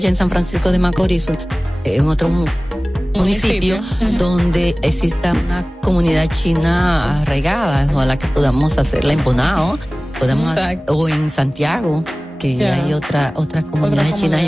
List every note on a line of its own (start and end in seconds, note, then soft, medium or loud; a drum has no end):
0.00 1.98 C4 medium
0.00 3.52 F4 medium
0.00 1.99 D#5 medium
0.00 1.99 G#5 medium
0.07 kick loud
0.21 0.67 D#1 medium
0.21 clap soft
0.31 0.44 C4 medium
0.31 0.44 D#4 medium
0.31 0.44 F4 medium
0.31 0.44 G#4 medium
0.31 open hi-hat loud
0.55 0.68 C4 medium
0.55 0.68 D#4 medium
0.55 0.68 F4 medium
0.55 0.68 G#4 medium
0.55 kick loud
0.55 clap loud
0.69 1.02 F1 medium
0.79 open hi-hat loud
0.93 1.06 A#4 loud
1.03 1.50 F1 medium
1.03 kick loud
1.27 1.40 C4 medium
1.27 1.40 D#4 medium
1.27 1.40 F4 medium
1.27 1.40 G#4 medium
1.27 1.75 D#5 medium
1.27 cross-stick medium
1.27 open hi-hat loud
1.51 1.98 F2 medium
1.51 kick loud
1.51 clap loud
1.65 1.74 C4 medium
1.65 1.74 D#4 medium
1.65 1.74 F4 medium
1.65 1.74 G#4 loud
1.75 open hi-hat loud
1.99 2.22 G#1 loud
1.99 14.30 C4 medium
1.99 kick loud
2.23 2.70 G#1 medium
2.23 2.35 C4 medium
2.23 2.35 D#4 medium
2.23 2.35 G#4 medium
2.23 2.35 A#4 loud
2.23 11.00 A#4 medium
2.23 open hi-hat loud
2.47 2.60 C4 medium
2.47 2.59 D#4 medium
2.47 2.59 G#4 medium
2.47 2.60 A#4 medium
2.47 kick loud
2.47 clap loud
2.71 2.94 C2 medium
2.71 2.82 A#4 medium
2.71 cross-stick medium
2.71 open hi-hat loud
2.85 2.92 G#4 loud
2.95 3.18 G#1 medium
2.95 3.04 G#4 medium
2.95 kick loud
2.95 clap soft
3.19 3.42 D#1 medium
3.19 open hi-hat loud
3.35 14.30 D#5 medium
3.43 3.55 G#1 loud
3.43 kick loud
3.43 clap loud
3.67 open hi-hat loud
3.91 kick loud
4.03 4.51 D#1 loud
4.03 7.67 G#5 medium
4.03 clap soft
4.15 4.27 C4 medium
4.15 4.27 D#4 medium
4.15 4.27 G#4 medium
4.15 4.27 A#4 medium
4.15 open hi-hat loud
4.39 4.51 C4 medium
4.39 4.51 D#4 medium
4.39 4.51 G#4 medium
4.39 4.51 A#4 medium
4.39 kick loud
4.39 clap loud
4.53 4.86 G#1 medium
4.63 4.72 A#4 medium
4.63 open hi-hat medium
4.77 4.84 A#4 medium
4.87 4.99 G#1 medium
4.87 kick loud
5.01 5.34 G#1 medium
5.11 5.23 C4 medium
5.11 5.23 D#4 medium
5.11 5.23 G#4 medium
5.11 5.23 A#4 medium
5.11 cross-stick medium
5.11 open hi-hat loud
5.35 5.58 G#1 loud
5.35 kick loud
5.35 clap loud
5.49 5.58 C4 medium
5.49 5.58 D#4 medium
5.49 5.58 G#4 medium
5.49 5.58 A#4 loud
5.59 open hi-hat loud
5.83 6.06 G#1 loud
5.83 kick loud
6.07 6.54 G#1 loud
6.07 6.19 C4 loud
6.07 6.19 D#4 medium
6.07 6.19 G#4 medium
6.07 6.19 A#4 loud
6.07 open hi-hat medium
6.31 6.43 C4 medium
6.31 6.43 D#4 medium
6.31 6.43 G#4 medium
6.31 6.43 A#4 medium
6.31 kick loud
6.31 clap loud
6.55 6.78 C2 loud
6.55 6.66 A#4 medium
6.55 cross-stick medium
6.55 open hi-hat medium
6.79 7.02 G#1 medium
6.79 kick loud
6.79 clap soft
7.03 7.26 D#1 medium
7.03 open hi-hat loud
7.27 7.39 G#1 loud
7.27 kick loud
7.27 clap loud
7.51 7.60 C5 medium
7.51 9.67 G5 medium
7.51 open hi-hat loud
7.65 7.72 C5 medium
7.75 kick loud
7.89 8.35 D#1 loud
7.89 clap soft
7.99 8.11 C4 medium
7.99 8.11 D#4 medium
7.99 8.11 G#4 medium
7.99 8.11 A#4 medium
7.99 open hi-hat loud
8.23 8.35 C4 medium
8.23 8.35 D#4 medium
8.23 8.35 G#4 medium
8.23 8.35 A#4 loud
8.23 kick loud
8.23 clap loud
8.37 8.70 G#1 loud
8.47 open hi-hat loud
8.61 8.74 A#4 loud
8.71 9.07 C2 medium
8.71 kick loud
8.71 snare medium
8.85 snare medium
8.95 9.07 C4 medium
8.95 9.07 D#4 medium
8.95 9.07 G#4 medium
8.95 9.07 D#5 loud
8.95 9.43 D#5 medium
8.95 open hi-hat medium
9.09 9.18 D#1 loud
9.09 9.66 C4 medium
9.09 9.66 D#4 medium
9.09 9.66 G#4 medium
9.09 9.66 A#4 loud
9.09 snare medium
9.19 9.31 G#1 medium
9.19 kick loud
9.19 snare medium
9.19 clap loud
9.33 9.66 G#1 loud
9.43 snare loud
9.43 open hi-hat loud
9.57 snare medium
9.67 14.30 F3 medium
9.67 14.30 F4 medium
9.67 14.30 G#4 medium
9.67 14.30 D#5 medium
9.67 crash medium
9.67 impact medium
9.91 10.03 C4 medium
9.91 10.03 D#4 medium
9.91 10.03 F4 medium
9.91 10.03 G#4 loud
10.15 10.27 C4 medium
10.15 10.27 D#4 medium
10.15 14.30 F4 medium
10.15 10.27 F4 medium
10.15 10.27 G#4 medium
10.15 clap loud
10.63 clap soft
11.11 clap loud
11.30 14.30 G#5 medium
11.73 clap soft
11.83 11.95 C4 medium
11.83 11.95 D#4 medium
11.83 11.95 F4 medium
11.83 11.95 G#4 medium
12.07 12.19 C4 medium
12.07 12.19 D#4 medium
12.07 12.19 F4 medium
12.07 12.19 G#4 medium
12.07 clap loud
12.79 12.91 C4 medium
12.79 12.91 D#4 medium
12.79 12.91 F4 medium
12.79 12.91 G#4 medium
13.03 clap loud
13.17 13.26 C4 medium
13.17 13.26 D#4 medium
13.17 13.26 F4 medium
13.17 13.26 G#4 loud
13.75 13.88 C4 medium
13.75 13.88 D#4 medium
13.75 13.88 F4 medium
13.75 13.88 G#4 loud
13.99 14.11 C4 medium
13.99 14.11 D#4 medium
13.99 14.11 F4 medium
13.99 14.11 G#4 medium
13.99 clap loud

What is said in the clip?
ya en San Francisco de Macorís, un- en otro mu- municipio, donde exista una comunidad china arraigada, ojalá que podamos hacerla en Bonao, podamos o en Santiago, que hay otra otras comunidades chinas comunidad.